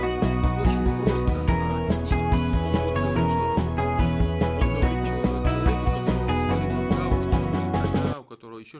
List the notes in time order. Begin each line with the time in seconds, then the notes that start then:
Already playing: B1 B2 F#3 B3 D#4 F#4 D#5 F#5 D#6
0.00 B3 D#4 F#4 B4, hi-hat pedal, open hi-hat
0.04 B3
0.22 B1 F#3 B3 D#4 E4 F#4 B4, snare, hi-hat pedal, open hi-hat
0.33 F#4
0.43 B1 B3 D#4 F#4 B4, kick, hi-hat pedal, open hi-hat
0.65 B1 B2 F#3 B3 D#4 F#4 G#4, kick, hi-hat pedal, open hi-hat
0.86 B2 B3 D#4 F#4 B4, kick, hi-hat pedal, open hi-hat
1.05 B1 F#3 B3 D#4 F#4 B4, snare, hi-hat pedal, open hi-hat
1.26 D#2 B3 D#4 F#4 B4, kick, hi-hat pedal, open hi-hat
1.48 E1 E3 B3 C#4 E4 G#4 A#4 B4 E5 G#5 C#6, kick, hi-hat pedal, open hi-hat
1.69 B3 C#4 E4 G#4 B4, hi-hat pedal, open hi-hat
1.88 E1 E3 B3 C#4 E4 G#4 B4, snare, hi-hat pedal, open hi-hat
1.93 G#4
2.11 E1 B3 C#4 E4 G#4 B4, kick, hi-hat pedal, open hi-hat
2.31 E1 E3 B3 C#4 E4 G#4 B4, kick, hi-hat pedal, open hi-hat
2.53 E2 B3 C#4 E4 G#4 B4, kick, hi-hat pedal, open hi-hat
2.72 E1 E3 B3 C#4 E4 G#4 B4, snare, hi-hat pedal, open hi-hat
2.94 F#1 B3 C#4 E4 G#4 B4 C#5, hi-hat pedal, open hi-hat
3.15 E1 E3 B3 C#4 E4 G#4 A#4 B4, hi-hat pedal, open hi-hat
3.36 B3 C#4 E4 G#4 B4, hi-hat pedal, open hi-hat
3.57 E1 E3 B3 C#4 E4 F#4 G#4 B4, snare, hi-hat pedal, open hi-hat
3.61 G#4
3.68 G#4
3.78 E1 C#4 E4 G#4 B4, hi-hat pedal, open hi-hat
3.83 B3
3.98 E1 E3 B3 C#4 E4 G#4 B4, kick, hi-hat pedal, open hi-hat
4.03 G#4
4.19 E2 C#4 E4 G#4 B4, kick, hi-hat pedal, open hi-hat
4.24 B3
4.40 E1 E3 B3 C#4 E4 G#4 B4, snare, hi-hat pedal, open hi-hat
4.45 C#4 G#4
4.61 A#1 B3 C#4 E4 G#4 B4 C#5, kick, hi-hat pedal, open hi-hat
4.66 B3
4.82 B1 B2 F#3 B3 D#4 F#4 B4 D#5 F#5 D#6, kick, hi-hat pedal, open hi-hat
5.03 F#3 B3 D#4 F#4 B4, hi-hat pedal, open hi-hat
5.24 B1 B2 F#3 B3 D#4 F#4 B4, snare, hi-hat pedal, open hi-hat
5.44 B1 F#3 B3 D#4 E4 F#4 B4, kick, hi-hat pedal, open hi-hat
5.66 B1 B2 F#3 B3 D#4 F#4 B4, kick, hi-hat pedal, open hi-hat
5.85 B2 B3 D#4 F#4 B4, kick, hi-hat pedal, open hi-hat
5.90 F#3 B3
6.07 B1 B2 F#3 B3 D#4 F#4 B4, snare, hi-hat pedal, open hi-hat
6.11 D#4
6.26 E1 B3 D#4 F#4 G#4 B4, hi-hat pedal, open hi-hat
6.31 F#3 B3
6.48 F#1 F#2 C#3 E3 B3 C#4 E4 F#4 B4 E5 F#5 C#6, hi-hat pedal, open hi-hat
6.70 E3 B3 C#4 E4 F#4 B4, hi-hat pedal, open hi-hat
6.90 F#1 C#3 E3 B3 C#4 E4 F#4 B4, snare, hi-hat pedal, open hi-hat
7.11 F#1 E3 B3 C#4 E4 F#4 B4, kick, hi-hat pedal, open hi-hat
7.21 C#4
7.31 F#1 F#2 C#3 E3 B3 C#4 E4 F#4 B4, kick, snare
7.53 F#2 E3 B3 C#4 E4 F#4 B4, snare
7.73 F#1 C#3 E3 B3 C#4 E4 F#4 G#4, snare
7.84 C#4, snare
7.94 F#1 E3 B3 C#4 E4 F#4 B4, snare
8.05 snare